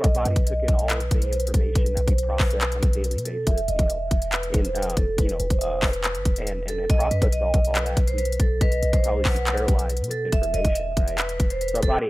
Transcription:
<<
  \new Staff \with { instrumentName = "Soft synth lead" } { \time 4/4 \key b \phrygian \tempo 4 = 140 r1 | r1 | r1 | r1 |
r1 | dis''4. fis''4. r4 | r1 | }
  \new Staff \with { instrumentName = "Vibraphone" } { \time 4/4 \key b \phrygian dis''8 b'8 dis''4 b'8. c''16 b'8 a'8 | b'8. c''8. b'2 a'8 | e''8 dis''8 e''4 b'8. c''16 b'8 a'8 | b'8. c''8. b'2 a'8 |
dis''8 b'8 dis''4 b'8. c''16 b'8 a'8 | b'8. c''8. b'2 a'8 | e''8 dis''8 e''4 b'8. c''16 b'8 a'8 | }
  \new Staff \with { instrumentName = "808-style bass" } { \clef bass \time 4/4 \key b \phrygian b,,8 fis,16 b,,8. b,,4 b,,4 b,,8 | b,,8 b,,16 b,,8 c,16 b,,4 b,,8. b,8. | e,,8 e,,16 e,,8. e,,4 e,,4 e,,8 | e,,8 e,,16 e,,8. e,,8. g,,16 e,,4. |
b,,8 fis,16 b,,8. b,,4 b,,4 b,,8 | b,,8 b,,16 b,,8 c,16 b,,4 b,,8. b,8. | e,,8 e,,16 e,,8. e,,4 e,,4 e,,8 | }
  \new DrumStaff \with { instrumentName = "Drums" } \drummode { \time 4/4 <hh bd>16 hh16 hh16 <hh bd>16 hh8 <hh bd>16 hh16 <hc hh>16 hh16 <hh bd>16 hh16 \tuplet 3/2 { hh16 hh16 hh16 <hh bd>16 r16 r16 } | <hh bd>16 hh16 hh16 <hh bd>16 hh8 <hc hho bd>16 hh16 <hc hh>16 hh16 <hh bd>16 hh16 \tuplet 3/2 { hh16 hh16 hh16 hh16 r16 r16 } | <hh bd>16 hh16 hh16 <hh bd>16 hh8 <hh bd>16 hh16 <hc hh>16 hh16 <hh bd>16 hh16 \tuplet 3/2 { hh16 hh16 hh16 <hh bd>16 r16 r16 } | <hh bd>16 hh16 hh16 <hh bd>16 hh8 <hc hho bd>16 hh16 <hc hh>16 hh16 <hh bd>16 hh16 hh8 hh8 |
<hh bd>16 hh16 hh16 <hh bd>16 hh8 <hh bd>16 hh16 <hc hh>16 hh16 <hh bd>16 hh16 \tuplet 3/2 { hh16 hh16 hh16 <hh bd>16 r16 r16 } | <hh bd>16 hh16 hh16 <hh bd>16 hh8 <hc hho bd>16 hh16 <hc hh>16 hh16 <hh bd>16 hh16 \tuplet 3/2 { hh16 hh16 hh16 hh16 r16 r16 } | <hh bd>16 hh16 hh16 <hh bd>16 hh8 <hh bd>16 hh16 <hc hh>16 hh16 <hh bd>16 hh16 \tuplet 3/2 { hh16 hh16 hh16 <hh bd>16 r16 r16 } | }
>>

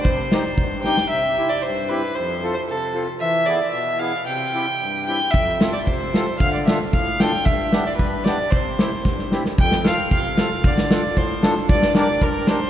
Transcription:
<<
  \new Staff \with { instrumentName = "Fiddle" } { \time 2/4 \key c \minor \tempo 4 = 114 c''4. g''8 | \key c \major e''8. d''16 c''8 b'8 | c''8. c''16 a'8. r16 | e''8 d''8 e''8 f''8 |
g''4. g''8 | e''8. d''16 c''4 | f''16 d''16 e''8 f''8 g''8 | e''8. d''16 b'8 d''8 |
c''4. r8 | \key f \major g''8 f''8 f''4 | d''4 c''8. r16 | d''8 d''8 bes'8 c''8 | }
  \new Staff \with { instrumentName = "Accordion" } { \time 2/4 \key c \minor r8 <c' ees' g'>8 r8 <c' ees' g'>8 | \key c \major r8 <c' e' g'>8 r8 <c' e' g'>8 | r8 <c' f' a'>8 r8 <c' f' a'>8 | r8 <b e' gis'>8 r8 <b e' gis'>8 |
r8 <c' e' g'>8 r8 <c' e' g'>8 | r8 <c' f' a'>8 r8 <c' f' a'>8 | r8 <d' f' a'>8 r8 <d' f' a'>8 | r8 <b d' g'>8 r8 <b d' g'>8 |
r8 <c' e' g'>8 r8 <c' e' g'>8 | \key f \major r8 <c' f' a'>8 r8 <c' f' a'>8 | r8 <d' f' a'>8 r8 <d' f' a'>8 | r8 <d' g' bes'>8 r8 <d' g' bes'>8 | }
  \new Staff \with { instrumentName = "Accordion" } { \clef bass \time 2/4 \key c \minor c4 g,4 | \key c \major c4 g,4 | f,4 c4 | e4 b,4 |
c4 g,4 | f,4 c4 | d4 a,4 | g,4 g,4 |
c4 g,4 | \key f \major f,4 c4 | d4 a,4 | g,4 g,4 | }
  \new DrumStaff \with { instrumentName = "Drums" } \drummode { \time 2/4 bd8 sn8 bd8 sn16 sn16 | r4 r4 | r4 r4 | r4 r4 |
r4 r4 | bd8 sn8 bd8 sn8 | bd8 sn8 bd8 sn8 | bd8 sn8 bd8 sn8 |
bd8 sn8 <bd sn>16 sn16 sn16 sn16 | bd16 sn16 <hhp sn>8 bd8 <hhp sn>8 | bd16 sn16 <hhp sn>8 bd8 <hhp sn>8 | bd16 sn16 <hhp sn>8 bd8 <hhp sn>8 | }
>>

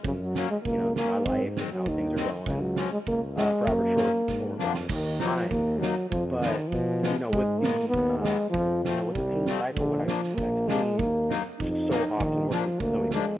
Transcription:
<<
  \new Staff \with { instrumentName = "Accordion" } { \time 2/4 \key fis \major \tempo 4 = 99 r8 <fis ais cis'>8 r8 <fis ais cis'>8 | r8 <dis gis bis>8 r8 <dis gis bis>8 | r8 <eis gis cis'>8 r8 <eis gis cis'>8 | r8 <fis ais cis'>8 r8 <eis ais d'>8 |
\key ees \minor r8 <ges bes ees'>8 r8 <ges bes ees'>8 | r8 <f aes ces'>8 r8 <f aes ces'>8 | r8 <ees aes ces'>8 r8 <ees aes ces'>8 | r8 <f a c'>8 r8 <f a c'>8 |
r8 <f bes d'>8 r8 <f bes d'>8 | r8 <ges bes ees'>8 r8 <ges bes ees'>8 | r8 <f bes d'>8 r8 <f bes d'>8 | }
  \new Staff \with { instrumentName = "Euphonium" } { \clef bass \time 2/4 \key fis \major cis16 fis8 gis16 ais8 ais8 | bis16 r8 fis16 dis8. r16 | cis16 fis8 gis16 ais8 gis8 | ais4. r8 |
\key ees \minor ees8 f8 bes8 ges8 | f8 ees8 f8. r16 | aes8 bes8 ces'8 aes8 | f8 f8 g8. r16 |
d8 f8 bes8 aes8 | bes8 r8 ees'4 | ees8 f8 bes8 aes8 | }
  \new Staff \with { instrumentName = "Tuba" } { \clef bass \time 2/4 \key fis \major fis,4 cis,4 | gis,4 dis,4 | cis,4 cis,4 | fis,4 gis,8 eis,8 |
\key ees \minor ees,4 ees,4 | f,4 ces4 | aes,4 ees,4 | f,4 c,4 |
bes,,4 bes,,4 | ees,4 f,4 | bes,,4 d,4 | }
  \new DrumStaff \with { instrumentName = "Drums" } \drummode { \time 2/4 bd8 sn8 bd8 sn8 | bd8 sn8 bd8 sn8 | bd8 sn8 bd8 sn8 | bd8 sn8 <bd sn>8 sn16 sn16 |
<cymc bd>8 sn16 sn16 bd8 sn8 | bd8 sn8 bd8 sn8 | bd8 sn16 sn16 bd8 sn8 | bd8 sn8 bd8 sn8 |
bd8 sn16 sn16 bd8 sn8 | bd8 sn8 bd8 sn8 | bd8 sn8 bd8 sn8 | }
>>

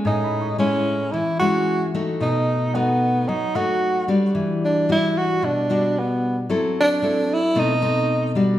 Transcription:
<<
  \new Staff \with { instrumentName = "Grand piano" } { \time 4/4 \key b \phrygian \tempo 4 = 112 gis''16 b''16 cis'''2.~ cis'''8~ | cis'''16 r8. fis''2.~ | fis''8 r2. r8 | r1 | }
  \new Staff \with { instrumentName = "Tenor saxophone" } { \time 4/4 \key b \phrygian dis'4 cis'4 e'8 fis'4 r8 | dis'4 b4 dis'8 fis'4 r8 | r8 d'8 e'8 fis'8 d'4 b8. r16 | r8 d'4 e'8 dis'4. r8 | }
  \new Staff \with { instrumentName = "Nylon-string guitar" } { \time 4/4 \key b \phrygian << { <gis cis'>4 <gis cis' e'>4 r8 <gis cis' e'>4 <a dis' fis'>8~ | <a dis' fis'>4 <a dis' fis'>4 r8 <a dis' fis'>4 <g d' fis'>8~ | <g d' fis'>4 <g d' fis'>4. <g d' fis'>4. | <c' e' a'>4 <c' e' a'>8 r8 <a c' dis'>8 <a c' dis'>4 <g d' fis'>8 | } \\ { a,2 e2 | b,2 fis2 | e2 b,2 | fis2 b,2 | } >> }
>>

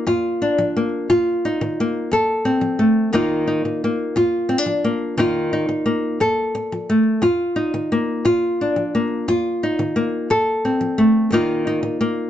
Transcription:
\new Staff \with { instrumentName = "Nylon-string guitar" } { \time 12/8 \key ees \lydian \tempo 4. = 117 << { f'4 d'4 bes4 f'4 ees'4 bes4 | a'4 c'4 a4 <ees bes ees' f'>4 ees'4 bes4 | f'4 c'16 d'8. bes4 <ees bes ees' f'>4 ees'4 bes4 | a'2 a4 f'4 ees'4 bes4 |
f'4 d'4 bes4 f'4 ees'4 bes4 | a'4 c'4 a4 <ees bes ees' f'>4 ees'4 bes4 | } \\ { f,4 r8 f4 r8 f,4 r8 ees4 r8 | f,4 r8 f4 r8 f,4 r8 ees4 r8 | f,4 r8 f4 r8 f,4 r8 ees4 r8 | f,4 r8 f4 r8 f,4 r8 ees4 r8 |
f,4 r8 f4 r8 f,4 r8 ees4 r8 | f,4 r8 f4 r8 f,4 r8 ees4 r8 | } >> }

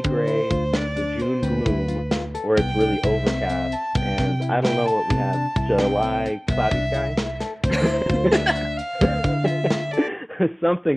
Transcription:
<<
  \new Staff \with { instrumentName = "Violin" } { \time 11/8 \key d \dorian \tempo 4 = 130 c''4. d''4 c''8 b'4. r4 | g''4 e''4. a''8 g''4 r8 g''8 a''8~ | a''4. g''4 r8 e''2 r8 | c''4. e''4 f''4. e''4 d''8 | }
  \new Staff \with { instrumentName = "Clean electric guitar" } { \time 11/8 \key d \dorian c'8 e'8 f'8 d'8 d'4 c'8 e'8 f'8 f'8 a'8 | b8 d'8 e'8 c'8 c'4 b8 d'8 e'8 e'8 a'8 | b8 d'8 e'8 c'8 c'4 b8 d'8 e'8 e'8 a'8 | c'8 e'8 f'8 d'8 d'4 c'8 e'8 f'8 f'8 a'8 | }
  \new Staff \with { instrumentName = "Fingered electric bass" } { \clef bass \time 11/8 \key d \dorian d4 d,2 d,8 d,2 | c,4 c,2 c,8 c2 | c4 c,2 c,8 c,2 | d,4 d,2 d,8 d2 | }
  \new DrumStaff \with { instrumentName = "Drums" } \drummode { \time 11/8 <hh bd>8 hh8 <hh bd>8 <hh sn>8 hh8 hh8 hh8 <hh bd>8 hh8 <hh sn>8 hh8 | <hh bd>8 hh8 <hh bd>8 <hh sn>8 hh8 hh8 <hh bd>8 <hh bd sn>8 hh8 <hh sn>8 hh8 | <hh bd>8 hh8 <hh bd>8 <hh sn>8 hh8 hh8 <hh bd>8 <hh bd>8 hh8 <hh sn>8 <hh sn>8 | <hh bd>8 hh8 <hh bd>8 <hh sn>8 hh8 hh8 <hh bd>8 <hh bd>8 hh8 <hh sn>8 hh8 | }
>>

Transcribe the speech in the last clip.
gray, the June gloom where it's really overcast and I don't know what we have, July cloudy sky. Something